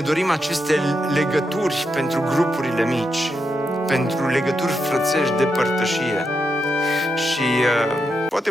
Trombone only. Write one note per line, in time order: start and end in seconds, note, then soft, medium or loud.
0.38 0.72 D3 medium
0.75 1.11 F#3 medium
1.11 1.47 F#3 medium
1.48 1.84 D3 medium
1.84 2.56 E3 medium
2.57 3.32 E3 medium
3.31 3.69 C#3 medium
3.67 4.05 F#3 medium
4.04 4.40 E3 medium
4.41 4.77 F#3 medium
4.77 5.14 D3 medium
5.15 5.51 F#3 medium
5.52 5.88 F#3 medium
5.89 6.25 E3 medium
6.26 6.62 D3 medium
6.63 6.99 D3 medium
7.01 7.36 E3 medium
7.37 7.73 D3 medium
7.73 8.11 C#3 medium
8.10 8.29 E3 medium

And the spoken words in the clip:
dorim aceste legături pentru grupurile mici, pentru legături frățești de părtășie. Și uh, poate